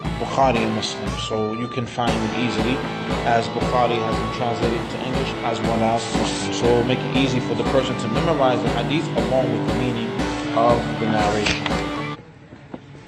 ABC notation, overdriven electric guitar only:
X:1
M:4/4
L:1/8
Q:1/4=118
K:Clyd
V:1 name="Overdriven electric guitar" clef=bass
[A,,E,A,] [A,,E,] [C,G,C]2 z4 | [K:Amix] [A,,E,A,] [A,,E,A,] [A,,E,A,] [A,,E,A,] [A,,E,A,] [A,,E,A,] [A,,E,A,] [A,,E,A,] | [A,,E,A,] [A,,E,A,] [A,,E,A,] [A,,E,A,] [A,,E,A,] [A,,E,A,] [A,,E,A,] [A,,E,A,] | [G,,D,G,] [G,,D,G,] [G,,D,G,] [G,,D,G,] [G,,D,G,] [G,,D,G,] [G,,D,G,] [G,,D,G,] |
[G,,D,G,] [G,,D,G,] [G,,D,G,] [G,,D,G,] [G,,D,G,] [G,,D,G,] [G,,D,G,] [G,,D,G,] | [D,A,D] [D,A,D] [D,A,D] [D,A,D] [D,A,D] [D,A,D] [D,A,D] [D,A,D] |]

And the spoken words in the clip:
Bukhari and Muslim, so you can find them easily, as Bukhari has been translated into English as well as Muslim. So make it easy for the person to memorize the hadith along with the meaning of the narration.